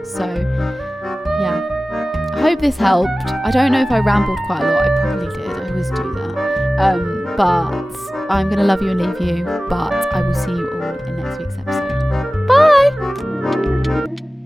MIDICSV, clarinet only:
0, 0, Header, 1, 2, 480
1, 0, Start_track
1, 0, Tempo, 443459
1, 384, Time_signature, 2, 2, 24, 8
1, 15216, End_track
2, 0, Start_track
2, 0, Title_t, "Clarinet"
2, 0, Program_c, 0, 71
2, 0, Note_on_c, 0, 70, 75
2, 378, Note_on_c, 0, 72, 97
2, 394, Note_off_c, 0, 70, 0
2, 859, Note_on_c, 0, 74, 87
2, 875, Note_off_c, 0, 72, 0
2, 1346, Note_off_c, 0, 74, 0
2, 1357, Note_on_c, 0, 75, 104
2, 1802, Note_off_c, 0, 75, 0
2, 1838, Note_on_c, 0, 75, 92
2, 2996, Note_off_c, 0, 75, 0
2, 3290, Note_on_c, 0, 78, 90
2, 3433, Note_on_c, 0, 81, 73
2, 3449, Note_off_c, 0, 78, 0
2, 3515, Note_on_c, 0, 79, 88
2, 3531, Note_off_c, 0, 81, 0
2, 4001, Note_on_c, 0, 81, 93
2, 4017, Note_off_c, 0, 79, 0
2, 4229, Note_off_c, 0, 81, 0
2, 4235, Note_on_c, 0, 82, 94
2, 4471, Note_on_c, 0, 84, 115
2, 4487, Note_off_c, 0, 82, 0
2, 4723, Note_on_c, 0, 82, 87
2, 4739, Note_off_c, 0, 84, 0
2, 4960, Note_off_c, 0, 82, 0
2, 4990, Note_on_c, 0, 74, 118
2, 5461, Note_on_c, 0, 72, 83
2, 5478, Note_off_c, 0, 74, 0
2, 5560, Note_on_c, 0, 70, 84
2, 5576, Note_off_c, 0, 72, 0
2, 5678, Note_off_c, 0, 70, 0
2, 5689, Note_on_c, 0, 69, 74
2, 5932, Note_on_c, 0, 70, 86
2, 5948, Note_off_c, 0, 69, 0
2, 6053, Note_on_c, 0, 72, 88
2, 6069, Note_off_c, 0, 70, 0
2, 6405, Note_off_c, 0, 72, 0
2, 6413, Note_on_c, 0, 69, 85
2, 6517, Note_off_c, 0, 69, 0
2, 6530, Note_on_c, 0, 67, 85
2, 6635, Note_off_c, 0, 67, 0
2, 6649, Note_on_c, 0, 70, 82
2, 6866, Note_off_c, 0, 70, 0
2, 6885, Note_on_c, 0, 74, 100
2, 7374, Note_on_c, 0, 72, 86
2, 7390, Note_off_c, 0, 74, 0
2, 7485, Note_off_c, 0, 72, 0
2, 7500, Note_on_c, 0, 70, 88
2, 7621, Note_on_c, 0, 69, 85
2, 7637, Note_off_c, 0, 70, 0
2, 7852, Note_on_c, 0, 70, 93
2, 7868, Note_off_c, 0, 69, 0
2, 7990, Note_on_c, 0, 72, 78
2, 8006, Note_off_c, 0, 70, 0
2, 8092, Note_off_c, 0, 72, 0
2, 8098, Note_on_c, 0, 69, 85
2, 8198, Note_off_c, 0, 69, 0
2, 8239, Note_on_c, 0, 67, 76
2, 8330, Note_off_c, 0, 67, 0
2, 8348, Note_on_c, 0, 66, 73
2, 8590, Note_on_c, 0, 67, 77
2, 8607, Note_off_c, 0, 66, 0
2, 8741, Note_on_c, 0, 75, 74
2, 8757, Note_off_c, 0, 67, 0
2, 8831, Note_on_c, 0, 74, 97
2, 8848, Note_off_c, 0, 75, 0
2, 9298, Note_on_c, 0, 72, 94
2, 9315, Note_off_c, 0, 74, 0
2, 9419, Note_on_c, 0, 70, 93
2, 9436, Note_off_c, 0, 72, 0
2, 9559, Note_on_c, 0, 69, 78
2, 9575, Note_off_c, 0, 70, 0
2, 9796, Note_on_c, 0, 70, 76
2, 9812, Note_off_c, 0, 69, 0
2, 9908, Note_on_c, 0, 72, 93
2, 9924, Note_off_c, 0, 70, 0
2, 10250, Note_on_c, 0, 69, 78
2, 10266, Note_off_c, 0, 72, 0
2, 10382, Note_on_c, 0, 67, 88
2, 10399, Note_off_c, 0, 69, 0
2, 10498, Note_on_c, 0, 70, 80
2, 10514, Note_off_c, 0, 67, 0
2, 10712, Note_off_c, 0, 70, 0
2, 10719, Note_on_c, 0, 74, 106
2, 11207, Note_on_c, 0, 72, 82
2, 11223, Note_off_c, 0, 74, 0
2, 11324, Note_on_c, 0, 70, 80
2, 11340, Note_off_c, 0, 72, 0
2, 11437, Note_off_c, 0, 70, 0
2, 11448, Note_on_c, 0, 69, 75
2, 11689, Note_on_c, 0, 70, 74
2, 11705, Note_off_c, 0, 69, 0
2, 11807, Note_on_c, 0, 72, 92
2, 11823, Note_off_c, 0, 70, 0
2, 12450, Note_off_c, 0, 72, 0
2, 12634, Note_on_c, 0, 74, 99
2, 13111, Note_on_c, 0, 72, 76
2, 13127, Note_off_c, 0, 74, 0
2, 13229, Note_off_c, 0, 72, 0
2, 13237, Note_on_c, 0, 70, 84
2, 13327, Note_off_c, 0, 70, 0
2, 13334, Note_on_c, 0, 69, 71
2, 13563, Note_off_c, 0, 69, 0
2, 13574, Note_on_c, 0, 70, 90
2, 13687, Note_on_c, 0, 72, 95
2, 13704, Note_off_c, 0, 70, 0
2, 14042, Note_on_c, 0, 69, 75
2, 14058, Note_off_c, 0, 72, 0
2, 14155, Note_off_c, 0, 69, 0
2, 14161, Note_on_c, 0, 67, 87
2, 14292, Note_on_c, 0, 70, 78
2, 14308, Note_off_c, 0, 67, 0
2, 14513, Note_on_c, 0, 69, 90
2, 14529, Note_off_c, 0, 70, 0
2, 14592, Note_on_c, 0, 67, 83
2, 14608, Note_off_c, 0, 69, 0
2, 14658, Note_on_c, 0, 69, 81
2, 14674, Note_off_c, 0, 67, 0
2, 14977, Note_off_c, 0, 69, 0
2, 14983, Note_on_c, 0, 69, 83
2, 15083, Note_off_c, 0, 69, 0
2, 15089, Note_on_c, 0, 70, 100
2, 15210, Note_off_c, 0, 70, 0
2, 15216, End_track
0, 0, End_of_file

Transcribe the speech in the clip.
So, yeah. I hope this helped. I don't know if I rambled quite a lot. I probably did. I always do that. Um, but I'm going to love you and leave you. But I will see you all in next week's episode. Bye.